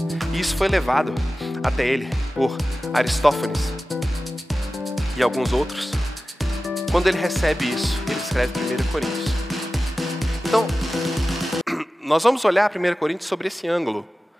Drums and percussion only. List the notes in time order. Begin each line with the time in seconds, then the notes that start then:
0.10 shaker
0.21 kick, snare, clap, closed hi-hat, shaker
0.34 shaker
0.46 closed hi-hat, shaker
0.57 shaker
0.69 kick, snare
1.17 kick, snare
1.64 kick, snare
2.12 kick, snare
2.60 kick, snare, closed hi-hat, shaker
2.71 shaker
2.83 closed hi-hat, shaker
2.95 shaker
3.07 kick, snare, closed hi-hat, shaker
3.19 shaker
3.31 closed hi-hat, shaker
3.43 shaker
3.55 kick, snare, closed hi-hat, shaker
3.67 shaker
3.79 closed hi-hat, shaker
3.90 shaker
4.02 kick, snare, closed hi-hat, shaker
4.15 shaker
4.26 closed hi-hat, shaker
4.38 shaker
4.50 kick, snare, closed hi-hat, shaker
4.62 shaker
4.74 closed hi-hat, shaker
4.86 shaker
4.98 kick, snare, closed hi-hat, shaker
5.10 shaker
5.22 closed hi-hat, shaker
5.34 shaker
5.46 kick, snare, closed hi-hat, shaker
5.57 shaker
5.70 closed hi-hat, shaker
5.81 shaker
5.93 kick, snare, closed hi-hat, shaker
6.05 shaker
6.17 closed hi-hat, shaker
6.28 shaker
6.41 kick, snare, closed hi-hat, shaker
6.53 shaker
6.64 closed hi-hat, shaker
6.77 shaker
6.88 kick, snare, closed hi-hat, shaker
7.00 shaker
7.12 closed hi-hat, shaker
7.24 shaker
7.36 kick, snare, closed hi-hat, shaker
7.48 shaker
7.60 snare, closed hi-hat, shaker
7.71 shaker
7.84 kick, snare, closed hi-hat, shaker
7.96 shaker
8.07 snare, closed hi-hat, shaker
8.19 shaker
8.31 kick, snare, closed hi-hat, shaker
8.43 shaker
8.55 snare, closed hi-hat, shaker
8.67 shaker
8.79 kick, snare, closed hi-hat, shaker
8.91 shaker
9.03 snare, closed hi-hat, shaker
9.15 shaker
9.26 kick, snare, closed hi-hat, shaker
9.38 shaker
9.50 snare, closed hi-hat, shaker
9.62 shaker
9.74 kick, snare, closed hi-hat, shaker
9.86 shaker
9.98 snare, closed hi-hat, shaker
10.09 shaker
10.22 kick, snare, closed hi-hat, shaker
10.34 shaker
10.45 snare, open hi-hat, shaker
10.58 shaker
10.69 kick, snare, closed hi-hat, shaker
10.81 snare, shaker
10.93 snare, open hi-hat, shaker
11.05 snare, shaker
11.17 kick, snare, closed hi-hat, shaker
11.29 snare, shaker
11.41 snare, open hi-hat, shaker
11.52 snare, shaker